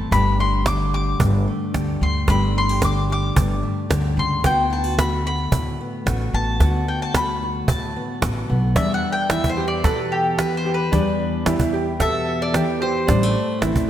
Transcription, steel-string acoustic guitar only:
0.00 0.11 E2 medium
0.00 0.12 A3 medium
0.00 0.12 E4 medium
0.11 1.20 G2 medium
0.11 1.47 A3 medium
0.11 0.65 D4 medium
0.11 0.39 G4 medium
0.39 0.93 G4 medium
0.65 1.73 D3 medium
0.65 2.30 D4 soft
0.93 1.74 G4 medium
1.20 2.25 G2 medium
1.48 2.01 A3 medium
1.75 2.81 D3 medium
1.75 2.25 G4 medium
2.02 2.29 A3 soft
2.29 3.34 G2 medium
2.29 3.62 A3 medium
2.29 2.83 D4 medium
2.29 2.55 G4 medium
2.55 2.69 E4 medium
2.69 3.09 G4 medium
2.82 3.88 D3 soft
2.82 4.44 D4 medium
3.10 3.89 G4 medium
3.36 4.41 G2 medium
3.63 4.17 A3 medium
3.89 4.43 D3 medium
3.89 4.41 G4 medium
4.17 4.48 A3 medium
4.44 6.60 D3 medium
4.44 5.80 B3 medium
4.44 4.70 F#4 medium
4.70 4.84 E4 medium
4.84 4.97 F#4 medium
4.97 6.05 A3 medium
4.97 5.25 F#4 medium
5.26 6.06 F#4 medium
5.52 6.60 A2 medium
5.81 6.34 B3 medium
6.06 6.57 A3 medium
6.06 6.57 F#4 medium
6.35 6.61 B3 soft
6.61 8.77 D3 medium
6.61 7.95 B3 medium
6.61 6.88 F#4 medium
6.89 7.14 F#4 medium
7.15 8.22 A3 soft
7.15 7.41 F#4 medium
7.42 8.22 F#4 medium
7.68 8.76 A2 medium
7.96 8.49 B3 medium
8.23 8.73 A3 soft
8.23 8.74 F#4 soft
8.50 9.29 B3 medium
8.77 10.91 E2 medium
8.77 10.92 G3 medium
9.30 10.37 E3 medium
9.30 10.37 B3 medium
9.57 10.65 G4 medium
9.84 10.38 B2 medium
10.37 11.46 E3 medium
10.37 13.08 B3 medium
10.66 10.89 G4 medium
10.92 13.08 E2 medium
10.92 13.07 G3 medium
11.46 12.54 E3 medium
11.46 11.72 G4 medium
11.74 12.54 G4 medium
12.01 12.54 B2 medium
12.54 13.62 E3 medium
12.54 12.82 G4 medium
12.83 13.06 G4 medium
13.09 13.90 A2 medium
13.09 13.23 G3 medium
13.23 13.90 A3 soft
13.63 13.90 E3 medium
13.63 13.90 C4 medium

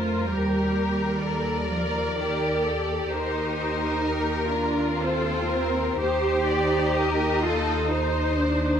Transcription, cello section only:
0.00 0.31 A3 medium
0.32 1.68 G3 medium
1.71 2.18 F3 medium
2.18 2.64 D#3 medium
3.11 4.48 D#4 medium
4.52 5.00 D4 medium
5.00 6.00 C4 medium
6.00 7.41 G4 medium
7.44 7.91 F4 medium
7.90 8.38 D#4 medium
8.38 8.80 D4 medium

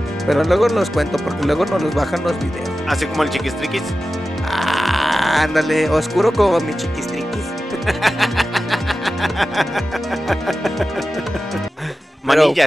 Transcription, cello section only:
0.00 1.10 G2 loud
1.18 1.59 F2 loud
1.67 1.82 A#2 medium
1.92 3.32 F2 loud
3.39 3.54 C2 loud
3.64 3.79 A2 loud
3.89 4.79 F2 loud
4.87 5.53 C2 medium
5.61 5.76 A2 medium
5.85 7.25 A#2 loud
7.82 8.97 A#2 loud
9.05 9.46 F2 medium
9.54 9.69 D3 medium
9.79 11.19 D#2 loud
11.26 11.41 A#2 loud
11.51 11.66 G2 loud

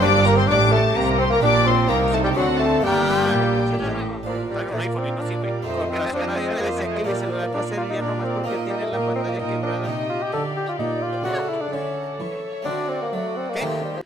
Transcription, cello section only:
0.03 0.50 G2 medium
0.50 0.96 A2 medium
0.97 1.42 C3 medium
1.43 1.89 A#2 medium
1.90 2.37 C3 medium
2.37 2.84 D3 medium
2.84 3.31 G2 medium
3.32 3.79 A#2 medium
3.79 4.25 A2 medium
4.26 4.68 A#2 medium
4.73 5.15 A#2 soft
5.19 5.61 A#2 soft
5.66 6.08 F2 soft
6.13 6.54 F2 soft
6.60 7.01 F2 soft
7.07 7.48 A#2 soft
7.53 7.94 A#2 soft
8.00 8.41 A#2 soft
8.47 8.88 A#2 medium
8.94 9.34 A#2 medium
9.40 9.81 A#2 medium
9.87 10.30 C3 medium
10.33 10.76 D3 medium
10.80 11.23 A#2 medium
11.26 11.69 C#3 medium
11.73 12.16 D3 medium
12.19 12.63 E3 medium
12.66 13.10 D3 medium
13.13 13.57 F#3 medium
13.60 14.01 D#3 soft

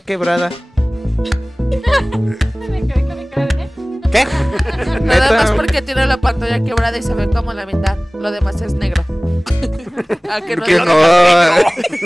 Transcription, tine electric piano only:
0.77 1.05 A3 medium
0.77 1.05 E4 medium
0.77 1.05 B4 medium
1.18 1.46 A3 medium
1.18 1.46 E4 medium
1.18 1.46 B4 medium
1.59 1.77 A3 medium
1.59 1.78 E4 medium
1.59 1.78 B4 medium
1.86 2.32 A3 medium
1.86 2.33 E4 medium
1.86 2.33 G#4 medium
2.55 2.82 A3 medium
2.55 2.82 E4 medium
2.55 2.82 A4 medium
2.95 3.23 B3 medium
2.95 3.23 E4 medium
2.95 3.23 C#5 medium
3.36 3.64 B3 medium
3.36 3.64 E4 medium
3.36 3.64 C#5 medium
3.77 3.96 B3 medium
3.77 3.96 E4 medium
3.77 3.96 F#4 medium
4.05 4.51 B3 medium
4.05 4.51 E4 medium
4.05 4.51 C#5 medium
4.32 4.57 B5 medium
4.59 4.72 G#5 medium
4.73 4.86 B3 medium
4.73 4.85 E4 medium
4.73 4.87 F#4 medium
4.73 4.86 F#5 medium
4.86 5.41 A3 medium
4.86 5.41 E4 medium
4.86 5.41 B4 medium
4.86 5.12 E5 medium
5.55 5.82 A3 medium
5.55 5.82 E4 medium
5.55 5.82 B4 medium
5.96 6.14 A3 medium
5.96 6.14 E4 medium
5.96 6.14 B4 medium
6.23 6.69 A3 medium
6.23 6.69 E4 medium
6.23 6.69 B4 medium
6.91 7.05 A3 medium
6.91 7.04 E4 medium
6.91 7.04 B4 medium
7.05 7.59 G#3 medium
7.05 7.59 E4 medium
7.05 7.60 B4 loud
7.73 8.00 G#3 medium
7.73 8.01 E4 medium
7.73 8.01 D5 medium
8.14 8.32 G#3 medium
8.14 8.32 E4 medium
8.14 8.32 B4 medium
8.41 8.87 G#3 medium
8.41 8.87 E4 medium
8.41 8.87 B4 medium
9.09 9.37 G#3 medium
9.09 9.37 E4 medium
9.09 9.37 B4 medium
9.50 9.75 A3 medium
9.50 9.76 E4 medium
9.50 9.76 C#5 medium

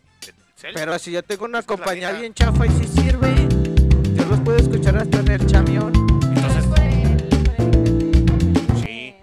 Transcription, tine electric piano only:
2.40 3.08 E3 medium
2.40 3.08 A3 medium
2.40 3.08 D4 medium
2.40 3.08 G4 medium
3.22 3.34 E3 medium
3.22 3.34 A3 medium
3.22 3.34 D4 medium
3.22 3.34 A4 medium
3.36 4.26 E3 medium
3.36 4.26 A3 medium
3.36 4.26 D4 medium
3.36 4.26 G4 medium
4.58 5.26 E3 medium
4.58 5.26 A3 medium
4.58 5.26 D4 medium
4.58 5.26 G4 medium
5.40 5.52 E3 medium
5.40 5.52 A3 medium
5.40 5.52 D4 medium
5.40 5.53 G4 medium
5.54 6.44 E3 medium
5.54 6.44 A3 medium
5.54 6.44 D4 medium
5.54 6.44 E4 medium
5.95 6.20 C6 medium
6.23 6.48 E5 medium
6.50 6.75 C5 medium
6.77 7.45 E3 medium
6.77 7.45 A3 medium
6.77 7.45 D4 medium
6.77 7.45 G4 medium
7.59 7.71 E3 medium
7.59 7.71 A3 medium
7.59 7.71 D4 medium
7.59 7.71 F4 medium
7.73 8.63 E3 medium
7.73 8.63 A3 medium
7.73 8.63 D4 medium
7.73 8.63 E4 medium

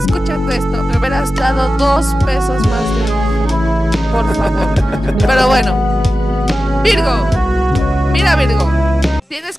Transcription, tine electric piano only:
0.03 2.58 F#3 medium
0.03 2.59 C#4 medium
0.08 2.60 E4 soft
0.08 2.62 A4 soft
0.08 2.61 G#5 soft
0.15 2.63 B4 medium
2.59 5.15 E3 medium
2.59 5.13 A3 medium
2.65 5.16 G#4 medium
2.65 5.18 B4 medium
2.71 5.19 C#5 medium
5.15 7.69 G#3 medium
5.15 7.70 G#4 medium
5.20 5.27 A4 soft
5.20 7.73 D#5 medium
5.26 7.74 B4 medium
5.26 7.74 F#5 medium
7.70 9.20 C#3 medium
7.70 9.20 C#4 medium
7.76 9.20 B4 medium
7.76 9.20 D#5 medium
7.81 9.20 C#5 medium

